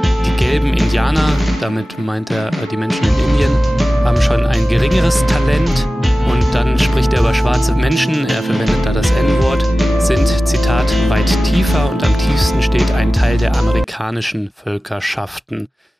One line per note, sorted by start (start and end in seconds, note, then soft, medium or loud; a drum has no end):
0.00 1.13 A1 loud
0.00 1.53 F3 medium
0.00 2.30 A4 loud
0.00 kick loud
0.00 open hi-hat medium
0.05 1.54 A3 medium
0.05 1.55 C4 medium
0.28 snare soft
0.41 kick medium
0.41 open hi-hat medium
0.79 snare loud
0.79 open hi-hat medium
1.16 1.54 A1 medium
1.16 snare medium
1.16 open hi-hat medium
1.27 snare medium
1.27 open hi-hat medium
1.39 snare medium
1.39 open hi-hat medium
1.46 snare medium
1.46 open hi-hat medium
2.30 snare medium
2.53 snare medium
2.68 3.07 A4 medium
2.90 snare medium
3.03 4.13 A1 loud
3.03 4.89 B2 loud
3.03 4.87 C3 medium
3.03 13.84 A3 medium
3.03 4.88 A3 medium
3.03 13.84 E4 medium
3.03 3.82 C5 loud
3.03 kick loud
3.03 open hi-hat medium
3.03 crash medium
3.03 impact medium
3.28 snare medium
3.41 kick medium
3.41 open hi-hat medium
3.64 closed hi-hat soft
3.78 4.50 D5 loud
3.78 snare loud
3.78 open hi-hat medium
4.16 4.88 A1 medium
4.16 kick medium
4.16 open hi-hat medium
4.50 4.57 D5 medium
4.50 open hi-hat medium
4.56 5.69 C5 loud
4.78 snare soft
4.90 5.64 A1 loud
4.90 6.01 B2 loud
4.90 6.00 C3 loud
4.90 6.01 A3 medium
4.90 open hi-hat medium
5.15 snare soft
5.29 snare loud
5.29 open hi-hat medium
5.53 snare medium
5.66 5.86 E1 medium
5.66 6.07 G#4 medium
5.66 snare soft
5.66 open hi-hat medium
6.03 7.13 A1 loud
6.03 8.25 C3 medium
6.03 8.25 A3 medium
6.03 8.26 B3 medium
6.03 6.80 A4 loud
6.03 kick loud
6.03 open hi-hat medium
6.28 snare soft
6.41 kick loud
6.41 open hi-hat medium
6.79 8.25 A4 loud
6.79 snare loud
6.79 open hi-hat medium
7.16 7.88 A1 medium
7.16 kick medium
7.16 open hi-hat medium
7.39 closed hi-hat soft
7.54 open hi-hat medium
7.91 open hi-hat medium
8.14 closed hi-hat soft
8.29 9.00 C3 medium
8.29 9.01 A3 medium
8.29 9.01 C4 loud
8.29 open hi-hat medium
8.53 snare medium
8.66 9.00 E1 medium
8.66 8.84 A4 medium
8.66 snare loud
8.66 open hi-hat medium
9.03 10.13 A1 loud
9.03 10.87 F3 medium
9.03 10.88 A3 medium
9.03 10.89 C4 loud
9.03 9.75 C5 loud
9.03 kick loud
9.03 open hi-hat medium
9.28 snare medium
9.41 kick loud
9.41 open hi-hat medium
9.64 closed hi-hat soft
9.79 10.49 D5 loud
9.79 snare loud
9.79 open hi-hat medium
10.17 10.89 A1 medium
10.17 kick loud
10.17 open hi-hat medium
10.49 10.57 D5 medium
10.54 11.14 C5 loud
10.54 open hi-hat medium
10.78 snare medium
10.91 11.64 A1 medium
10.91 12.00 F3 medium
10.91 12.01 A3 medium
10.91 12.01 C4 loud
10.91 open hi-hat medium
11.16 11.22 C5 medium
11.16 snare soft
11.29 11.47 G#4 medium
11.29 snare loud
11.29 open hi-hat medium
11.53 snare medium
11.67 11.86 A1 loud
11.67 12.02 A4 medium
11.67 snare soft
11.67 open hi-hat medium
12.03 13.14 A1 medium
12.03 13.84 F3 medium
12.03 13.84 A3 medium
12.03 13.84 C4 medium
12.03 13.13 A4 loud
12.03 kick loud
12.03 open hi-hat medium
12.28 snare soft
12.41 kick medium
12.41 open hi-hat medium
12.79 snare loud
12.79 open hi-hat medium
13.16 13.54 A1 medium
13.16 kick loud
13.16 open hi-hat medium
13.39 closed hi-hat soft
13.54 13.84 A1 loud
13.54 13.84 C5 loud
13.54 open hi-hat medium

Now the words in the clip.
Die gelben Indianer, damit meint er die Menschen in Indien, haben schon ein geringeres Talent. Und dann spricht er über schwarze Menschen, er verwendet da das N-Wort, sind, Zitat, weit tiefer und am tiefsten steht ein Teil der amerikanischen Völkerschaften.